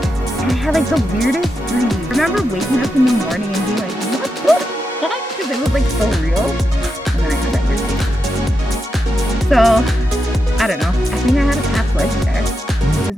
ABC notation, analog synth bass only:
X:1
M:4/4
L:1/16
Q:1/4=128
K:F#
V:1 name="Analog synth bass" clef=bass
F,,,3 F,,,3 F,,,3 F,,, z3 F,,,3 | B,,,3 B,,,3 B,,,2 B,,,3 B,,,3 B,,,2 | F,,,3 F,,, F,,,3 F,,, z8 | A,,,3 A,,,3 A,,,3 A,,, z3 A,,,3 |
F,,,3 F,,,3 F,,,3 F,,, z3 F,,,3 | B,,,3 B,,,3 B,,,3 B,,, z3 B,,,3 | F,,,3 F,,,3 F,,,3 F,,, z3 F,,3 |]